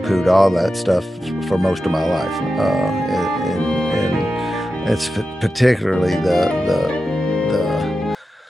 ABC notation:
X:1
M:6/8
L:1/16
Q:3/8=103
K:Eb
V:1 name="Violin"
e6 d4 z2 | g12 | a12 | g6 a6 |
g8- g2 z2 | B2 d2 f2 e4 d2 | c8- c2 z2 |]
V:2 name="Violin"
B8- B z3 | G12- | G6 A6 | c6 B6 |
G8- G z3 | G6 B6- | B6 A2 G2 A2 |]
V:3 name="Cello"
B,6 z6 | B,4 F2 E4 D2 | C8 D2 C2 | B,4 F2 E4 D2 |
E6 z6 | B,2 D2 F2 E4 D2 | C8- C2 z2 |]
V:4 name="Grand piano"
[B,,B,EF]6 [B,,B,DF]6 | [E,,B,EG]6 [E,,B,EG]6 | [E,,A,EA]12 | [E,,B,EG]6 [B,,,B,DA]6 |
[E,,B,EG]12 | [E,,E,]2 [B,EG]2 [B,EG]2 [E,,E,]2 [B,EG]2 [B,EG]2 | [E,,E,]2 [A,EA]2 [A,EA]2 [E,,E,]2 [A,EA]2 [A,EA]2 |]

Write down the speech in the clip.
pooed all that stuff for most of my life. Uh, and and it's particularly the the the